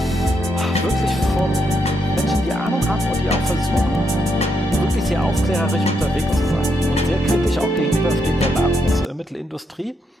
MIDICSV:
0, 0, Header, 1, 6, 480
1, 0, Start_track
1, 0, Tempo, 638298
1, 919, Time_signature, 4, 2, 24, 8
1, 6807, End_track
2, 0, Start_track
2, 0, Title_t, "String section"
2, 0, Program_c, 0, 48
2, 0, Note_on_c, 0, 53, 73
2, 0, Note_on_c, 0, 69, 66
2, 0, Note_on_c, 0, 76, 65
2, 0, Note_on_c, 0, 79, 85
2, 887, Note_off_c, 0, 69, 0
2, 888, Note_off_c, 0, 76, 0
2, 918, Note_on_c, 0, 70, 74
2, 920, Note_on_c, 0, 74, 70
2, 4727, Note_off_c, 0, 79, 0
2, 4728, Note_off_c, 0, 70, 0
2, 4760, Note_on_c, 0, 81, 82
2, 4761, Note_on_c, 0, 72, 69
2, 6807, Note_off_c, 0, 53, 0
2, 6807, Note_off_c, 0, 72, 0
2, 6807, Note_off_c, 0, 74, 0
2, 6807, Note_off_c, 0, 81, 0
2, 6807, End_track
3, 0, Start_track
3, 0, Title_t, "Nylon-string guitar"
3, 0, Program_c, 1, 24
3, 5494, Note_on_c, 1, 65, 88
3, 5726, Note_off_c, 1, 65, 0
3, 5729, Note_on_c, 1, 69, 112
3, 5971, Note_off_c, 1, 69, 0
3, 5974, Note_on_c, 1, 67, 90
3, 6445, Note_off_c, 1, 67, 0
3, 6448, Note_on_c, 1, 65, 85
3, 6807, Note_off_c, 1, 65, 0
3, 6807, End_track
4, 0, Start_track
4, 0, Title_t, "Tine electric piano"
4, 0, Program_c, 2, 4
4, 0, Control_c, 2, 64, 127
4, 0, Note_on_c, 2, 53, 61
4, 0, Note_on_c, 2, 57, 62
4, 0, Note_on_c, 2, 60, 58
4, 0, Note_on_c, 2, 64, 61
4, 0, Note_on_c, 2, 67, 69
4, 888, Note_off_c, 2, 53, 0
4, 888, Note_on_c, 2, 53, 90
4, 901, Note_on_c, 2, 55, 81
4, 916, Note_on_c, 2, 58, 77
4, 929, Control_c, 2, 64, 0
4, 929, Note_on_c, 2, 62, 82
4, 930, Note_off_c, 2, 64, 0
4, 931, Note_off_c, 2, 57, 0
4, 934, Note_off_c, 2, 67, 0
4, 935, Note_off_c, 2, 60, 0
4, 943, Note_on_c, 2, 67, 99
4, 1054, Control_c, 2, 64, 127
4, 1597, Note_off_c, 2, 53, 0
4, 1603, Note_off_c, 2, 55, 0
4, 1611, Note_off_c, 2, 58, 0
4, 1617, Note_off_c, 2, 62, 0
4, 1623, Note_on_c, 2, 53, 64
4, 1624, Note_off_c, 2, 67, 0
4, 1630, Note_on_c, 2, 55, 64
4, 1637, Note_on_c, 2, 58, 62
4, 1643, Note_on_c, 2, 62, 61
4, 1652, Note_on_c, 2, 67, 72
4, 1763, Note_off_c, 2, 53, 0
4, 1767, Note_off_c, 2, 55, 0
4, 1771, Note_off_c, 2, 58, 0
4, 1774, Note_off_c, 2, 62, 0
4, 1778, Note_off_c, 2, 67, 0
4, 2807, Note_on_c, 2, 53, 92
4, 2823, Note_on_c, 2, 55, 86
4, 2837, Note_on_c, 2, 58, 79
4, 2851, Note_on_c, 2, 62, 80
4, 2864, Note_on_c, 2, 67, 99
4, 3517, Note_off_c, 2, 53, 0
4, 3524, Note_off_c, 2, 55, 0
4, 3531, Note_off_c, 2, 58, 0
4, 3538, Note_off_c, 2, 62, 0
4, 3542, Note_on_c, 2, 53, 68
4, 3545, Note_off_c, 2, 67, 0
4, 3549, Note_on_c, 2, 55, 62
4, 3555, Note_on_c, 2, 58, 58
4, 3564, Note_on_c, 2, 62, 58
4, 3571, Note_on_c, 2, 67, 73
4, 3683, Note_off_c, 2, 53, 0
4, 3686, Note_off_c, 2, 55, 0
4, 3689, Note_off_c, 2, 58, 0
4, 3694, Note_off_c, 2, 62, 0
4, 3697, Note_off_c, 2, 67, 0
4, 4731, Note_on_c, 2, 53, 86
4, 4744, Note_on_c, 2, 57, 84
4, 4757, Note_on_c, 2, 60, 85
4, 4768, Control_c, 2, 64, 0
4, 4772, Note_on_c, 2, 62, 87
4, 4786, Note_on_c, 2, 69, 103
4, 4886, Control_c, 2, 64, 127
4, 5438, Note_off_c, 2, 53, 0
4, 5445, Note_off_c, 2, 57, 0
4, 5451, Note_off_c, 2, 60, 0
4, 5459, Note_off_c, 2, 62, 0
4, 5464, Note_on_c, 2, 53, 67
4, 5466, Note_off_c, 2, 69, 0
4, 5471, Note_on_c, 2, 57, 63
4, 5479, Note_on_c, 2, 60, 65
4, 5486, Note_on_c, 2, 62, 62
4, 5494, Note_on_c, 2, 69, 77
4, 5604, Note_off_c, 2, 53, 0
4, 5608, Note_off_c, 2, 57, 0
4, 5611, Note_off_c, 2, 60, 0
4, 5615, Note_off_c, 2, 62, 0
4, 5619, Note_off_c, 2, 69, 0
4, 6650, Note_on_c, 2, 53, 86
4, 6664, Note_on_c, 2, 57, 89
4, 6677, Note_on_c, 2, 60, 77
4, 6690, Note_on_c, 2, 62, 84
4, 6705, Note_on_c, 2, 69, 96
4, 6807, Note_off_c, 2, 53, 0
4, 6807, Note_off_c, 2, 57, 0
4, 6807, Note_off_c, 2, 60, 0
4, 6807, Note_off_c, 2, 62, 0
4, 6807, Note_off_c, 2, 69, 0
4, 6807, End_track
5, 0, Start_track
5, 0, Title_t, "Fretless electric bass"
5, 0, Program_c, 3, 35
5, 0, Note_on_c, 3, 29, 86
5, 156, Note_off_c, 3, 29, 0
5, 198, Note_on_c, 3, 41, 85
5, 644, Note_off_c, 3, 41, 0
5, 680, Note_on_c, 3, 36, 97
5, 876, Note_off_c, 3, 36, 0
5, 917, Note_on_c, 3, 31, 98
5, 1603, Note_off_c, 3, 31, 0
5, 1639, Note_on_c, 3, 38, 80
5, 1743, Note_off_c, 3, 38, 0
5, 2120, Note_on_c, 3, 34, 94
5, 2316, Note_off_c, 3, 34, 0
5, 2359, Note_on_c, 3, 29, 78
5, 2598, Note_off_c, 3, 29, 0
5, 2598, Note_on_c, 3, 31, 86
5, 3524, Note_off_c, 3, 31, 0
5, 3559, Note_on_c, 3, 38, 81
5, 3663, Note_off_c, 3, 38, 0
5, 3798, Note_on_c, 3, 31, 84
5, 3995, Note_off_c, 3, 31, 0
5, 4038, Note_on_c, 3, 43, 83
5, 4484, Note_off_c, 3, 43, 0
5, 4516, Note_on_c, 3, 29, 92
5, 4715, Note_off_c, 3, 29, 0
5, 4758, Note_on_c, 3, 29, 95
5, 5444, Note_off_c, 3, 29, 0
5, 5477, Note_on_c, 3, 36, 83
5, 5582, Note_off_c, 3, 36, 0
5, 5958, Note_on_c, 3, 33, 91
5, 6155, Note_off_c, 3, 33, 0
5, 6197, Note_on_c, 3, 29, 73
5, 6395, Note_off_c, 3, 29, 0
5, 6438, Note_on_c, 3, 29, 85
5, 6807, Note_off_c, 3, 29, 0
5, 6807, End_track
6, 0, Start_track
6, 0, Title_t, "Drums"
6, 85, Note_on_c, 9, 63, 54
6, 160, Note_off_c, 9, 63, 0
6, 197, Note_on_c, 9, 36, 105
6, 201, Note_on_c, 9, 69, 80
6, 272, Note_off_c, 9, 36, 0
6, 276, Note_off_c, 9, 69, 0
6, 329, Note_on_c, 9, 69, 59
6, 405, Note_off_c, 9, 69, 0
6, 435, Note_on_c, 9, 69, 51
6, 510, Note_off_c, 9, 69, 0
6, 565, Note_on_c, 9, 37, 73
6, 567, Note_on_c, 9, 63, 85
6, 640, Note_off_c, 9, 37, 0
6, 642, Note_off_c, 9, 63, 0
6, 673, Note_on_c, 9, 69, 69
6, 748, Note_off_c, 9, 69, 0
6, 806, Note_on_c, 9, 69, 57
6, 881, Note_off_c, 9, 69, 0
6, 916, Note_on_c, 9, 36, 112
6, 918, Note_on_c, 9, 69, 49
6, 919, Note_on_c, 9, 63, 78
6, 991, Note_off_c, 9, 36, 0
6, 994, Note_off_c, 9, 63, 0
6, 994, Note_off_c, 9, 69, 0
6, 1043, Note_on_c, 9, 64, 84
6, 1118, Note_off_c, 9, 64, 0
6, 1161, Note_on_c, 9, 69, 81
6, 1236, Note_off_c, 9, 69, 0
6, 1285, Note_on_c, 9, 69, 54
6, 1287, Note_on_c, 9, 63, 67
6, 1360, Note_off_c, 9, 69, 0
6, 1362, Note_off_c, 9, 63, 0
6, 1395, Note_on_c, 9, 37, 69
6, 1400, Note_on_c, 9, 69, 45
6, 1470, Note_off_c, 9, 37, 0
6, 1475, Note_off_c, 9, 69, 0
6, 1635, Note_on_c, 9, 63, 83
6, 1640, Note_on_c, 9, 69, 90
6, 1710, Note_off_c, 9, 63, 0
6, 1715, Note_off_c, 9, 69, 0
6, 1765, Note_on_c, 9, 36, 90
6, 1765, Note_on_c, 9, 69, 63
6, 1840, Note_off_c, 9, 36, 0
6, 1841, Note_off_c, 9, 69, 0
6, 1880, Note_on_c, 9, 69, 46
6, 1956, Note_off_c, 9, 69, 0
6, 2004, Note_on_c, 9, 63, 65
6, 2079, Note_off_c, 9, 63, 0
6, 2120, Note_on_c, 9, 64, 72
6, 2121, Note_on_c, 9, 69, 78
6, 2195, Note_off_c, 9, 64, 0
6, 2197, Note_off_c, 9, 69, 0
6, 2255, Note_on_c, 9, 69, 61
6, 2330, Note_off_c, 9, 69, 0
6, 2360, Note_on_c, 9, 69, 48
6, 2435, Note_off_c, 9, 69, 0
6, 2487, Note_on_c, 9, 37, 65
6, 2490, Note_on_c, 9, 63, 93
6, 2562, Note_off_c, 9, 37, 0
6, 2565, Note_off_c, 9, 63, 0
6, 2603, Note_on_c, 9, 69, 89
6, 2678, Note_off_c, 9, 69, 0
6, 2730, Note_on_c, 9, 69, 60
6, 2805, Note_off_c, 9, 69, 0
6, 2835, Note_on_c, 9, 63, 89
6, 2835, Note_on_c, 9, 69, 53
6, 2836, Note_on_c, 9, 36, 104
6, 2910, Note_off_c, 9, 63, 0
6, 2910, Note_off_c, 9, 69, 0
6, 2911, Note_off_c, 9, 36, 0
6, 2969, Note_on_c, 9, 64, 76
6, 3044, Note_off_c, 9, 64, 0
6, 3073, Note_on_c, 9, 69, 79
6, 3148, Note_off_c, 9, 69, 0
6, 3206, Note_on_c, 9, 63, 67
6, 3206, Note_on_c, 9, 69, 58
6, 3281, Note_off_c, 9, 63, 0
6, 3281, Note_off_c, 9, 69, 0
6, 3315, Note_on_c, 9, 37, 71
6, 3318, Note_on_c, 9, 69, 47
6, 3390, Note_off_c, 9, 37, 0
6, 3393, Note_off_c, 9, 69, 0
6, 3551, Note_on_c, 9, 63, 90
6, 3559, Note_on_c, 9, 69, 90
6, 3627, Note_off_c, 9, 63, 0
6, 3634, Note_off_c, 9, 69, 0
6, 3686, Note_on_c, 9, 69, 55
6, 3687, Note_on_c, 9, 36, 92
6, 3761, Note_off_c, 9, 69, 0
6, 3762, Note_off_c, 9, 36, 0
6, 3798, Note_on_c, 9, 69, 43
6, 3873, Note_off_c, 9, 69, 0
6, 3927, Note_on_c, 9, 63, 57
6, 4002, Note_off_c, 9, 63, 0
6, 4035, Note_on_c, 9, 69, 84
6, 4037, Note_on_c, 9, 36, 105
6, 4111, Note_off_c, 9, 69, 0
6, 4112, Note_off_c, 9, 36, 0
6, 4167, Note_on_c, 9, 69, 58
6, 4242, Note_off_c, 9, 69, 0
6, 4277, Note_on_c, 9, 69, 46
6, 4352, Note_off_c, 9, 69, 0
6, 4406, Note_on_c, 9, 37, 65
6, 4407, Note_on_c, 9, 63, 91
6, 4481, Note_off_c, 9, 37, 0
6, 4482, Note_off_c, 9, 63, 0
6, 4518, Note_on_c, 9, 69, 85
6, 4593, Note_off_c, 9, 69, 0
6, 4654, Note_on_c, 9, 69, 51
6, 4729, Note_off_c, 9, 69, 0
6, 4756, Note_on_c, 9, 63, 90
6, 4756, Note_on_c, 9, 69, 46
6, 4757, Note_on_c, 9, 36, 109
6, 4831, Note_off_c, 9, 63, 0
6, 4832, Note_off_c, 9, 36, 0
6, 4832, Note_off_c, 9, 69, 0
6, 4891, Note_on_c, 9, 64, 80
6, 4966, Note_off_c, 9, 64, 0
6, 4994, Note_on_c, 9, 69, 82
6, 5069, Note_off_c, 9, 69, 0
6, 5127, Note_on_c, 9, 63, 58
6, 5127, Note_on_c, 9, 69, 55
6, 5202, Note_off_c, 9, 63, 0
6, 5202, Note_off_c, 9, 69, 0
6, 5238, Note_on_c, 9, 37, 64
6, 5242, Note_on_c, 9, 69, 42
6, 5313, Note_off_c, 9, 37, 0
6, 5317, Note_off_c, 9, 69, 0
6, 5475, Note_on_c, 9, 63, 84
6, 5476, Note_on_c, 9, 69, 94
6, 5550, Note_off_c, 9, 63, 0
6, 5551, Note_off_c, 9, 69, 0
6, 5606, Note_on_c, 9, 36, 93
6, 5613, Note_on_c, 9, 69, 57
6, 5682, Note_off_c, 9, 36, 0
6, 5688, Note_off_c, 9, 69, 0
6, 5716, Note_on_c, 9, 69, 45
6, 5791, Note_off_c, 9, 69, 0
6, 5845, Note_on_c, 9, 63, 65
6, 5920, Note_off_c, 9, 63, 0
6, 5958, Note_on_c, 9, 64, 67
6, 5958, Note_on_c, 9, 69, 80
6, 6033, Note_off_c, 9, 64, 0
6, 6034, Note_off_c, 9, 69, 0
6, 6092, Note_on_c, 9, 69, 54
6, 6167, Note_off_c, 9, 69, 0
6, 6202, Note_on_c, 9, 69, 45
6, 6277, Note_off_c, 9, 69, 0
6, 6323, Note_on_c, 9, 63, 84
6, 6326, Note_on_c, 9, 37, 66
6, 6398, Note_off_c, 9, 63, 0
6, 6401, Note_off_c, 9, 37, 0
6, 6435, Note_on_c, 9, 69, 81
6, 6510, Note_off_c, 9, 69, 0
6, 6570, Note_on_c, 9, 69, 57
6, 6645, Note_off_c, 9, 69, 0
6, 6675, Note_on_c, 9, 63, 80
6, 6676, Note_on_c, 9, 36, 102
6, 6680, Note_on_c, 9, 69, 45
6, 6750, Note_off_c, 9, 63, 0
6, 6751, Note_off_c, 9, 36, 0
6, 6756, Note_off_c, 9, 69, 0
6, 6807, End_track
0, 0, End_of_file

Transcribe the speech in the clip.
wirklich von Menschen, die Ahnung haben und die auch versuchen, wirklich sehr aufklärerisch unterwegs zu sein und sehr kritisch auch gegenüberstehen der Nahrungsmittelindustrie